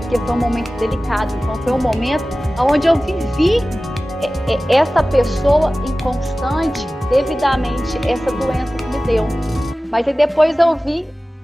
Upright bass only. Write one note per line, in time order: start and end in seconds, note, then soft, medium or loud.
0.00 0.23 G#1 medium
0.27 0.37 D#2 medium
0.40 0.86 G#1 loud
0.91 1.37 G#1 loud
1.42 1.75 C#2 medium
1.80 2.26 C#2 medium
2.31 2.41 G#1 medium
2.44 2.63 C#2 medium
2.69 2.94 G#1 medium
2.94 3.20 C#2 loud
3.20 3.39 B1 medium
3.45 3.79 F#1 medium
3.84 4.30 F#1 medium
4.34 4.44 C#2 medium
4.47 4.93 F#1 medium
4.98 5.82 F#1 medium
5.87 6.33 F#1 medium
6.38 6.47 C#2 medium
6.51 6.70 F#1 medium
6.76 7.47 C#2 medium
7.52 7.85 G#1 medium
7.90 8.36 G#1 medium
8.41 8.51 D#2 medium
8.54 9.00 G#1 loud
9.05 9.56 G#1 loud
9.56 9.74 C#2 medium